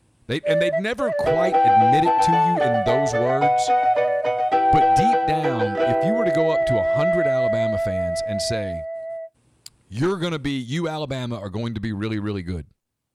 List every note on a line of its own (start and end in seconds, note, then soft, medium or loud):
0.44 0.70 D5 medium
0.72 0.78 E5 medium
0.99 1.09 D5 medium
1.08 1.14 E5 medium
1.12 1.27 D5 medium
1.25 1.53 E4 medium
1.25 1.53 G4 medium
1.25 1.53 B4 medium
1.25 1.51 E5 medium
1.25 1.52 E5 medium
1.25 1.53 G5 medium
1.51 1.67 E4 medium
1.51 1.67 B4 soft
1.51 1.67 E5 soft
1.51 2.02 G5 medium
1.51 1.67 G5 medium
1.68 1.79 E4 soft
1.68 1.80 B4 soft
1.68 1.80 G5 soft
1.80 2.05 E4 medium
1.80 2.05 B4 medium
1.80 2.04 E5 medium
1.80 2.06 G5 medium
2.05 2.18 E4 medium
2.05 2.18 B4 medium
2.05 2.19 E5 medium
2.05 2.17 G5 medium
2.05 2.58 A5 medium
2.18 2.33 E4 soft
2.18 2.32 B4 soft
2.18 2.33 G5 soft
2.32 2.59 A4 medium
2.32 2.60 D5 medium
2.32 2.60 F#5 medium
2.57 2.74 A4 medium
2.57 2.84 D5 medium
2.61 2.74 D5 medium
2.61 2.73 F#5 medium
2.74 2.87 D5 soft
2.74 2.88 F#5 soft
2.85 3.12 A4 medium
2.85 3.13 D5 medium
2.85 3.11 E5 medium
2.85 3.14 F#5 medium
3.12 3.27 A4 medium
3.12 3.27 D5 medium
3.12 3.28 D5 medium
3.12 3.28 F#5 medium
3.26 3.42 D5 soft
3.26 3.39 E5 medium
3.26 3.41 F#5 soft
3.40 3.67 B4 medium
3.40 3.68 D#5 medium
3.40 3.65 F#5 medium
3.40 3.69 F#5 medium
3.66 3.82 B4 medium
3.66 3.83 D#5 medium
3.66 3.93 F#5 medium
3.66 3.82 F#5 medium
3.83 3.97 D#5 soft
3.83 3.96 F#5 soft
3.95 4.23 B4 medium
3.95 4.06 D5 medium
3.95 4.24 D#5 soft
3.95 4.25 F#5 medium
4.05 4.22 D5 medium
4.05 4.08 D#5 medium
4.23 4.38 B4 soft
4.23 4.29 D#5 medium
4.23 4.38 D#5 medium
4.23 4.37 F#5 medium
4.37 4.52 D#5 soft
4.37 4.51 F#5 medium
4.37 4.51 F#5 soft
4.51 4.79 E4 medium
4.51 4.82 G4 medium
4.51 4.80 B4 medium
4.51 4.80 E5 medium
4.51 5.39 G5 medium
4.51 4.81 G5 medium
4.81 4.96 E4 medium
4.81 4.97 B4 medium
4.81 4.96 E5 medium
4.81 4.96 G5 medium
4.97 5.12 E4 soft
4.97 5.12 B4 soft
4.97 5.12 G5 soft
5.12 5.43 E4 soft
5.12 5.43 B4 soft
5.12 5.42 E5 soft
5.12 5.43 G5 medium
5.43 5.59 E4 medium
5.43 5.59 B4 medium
5.43 5.60 E5 medium
5.43 5.58 G5 medium
5.59 5.77 E4 soft
5.59 5.77 B4 soft
5.59 5.77 G5 soft
5.75 9.33 E4 medium
5.75 9.29 G4 medium
5.75 9.32 E5 medium
5.75 9.24 E5 medium
5.80 9.34 B4 medium
5.80 9.36 G5 medium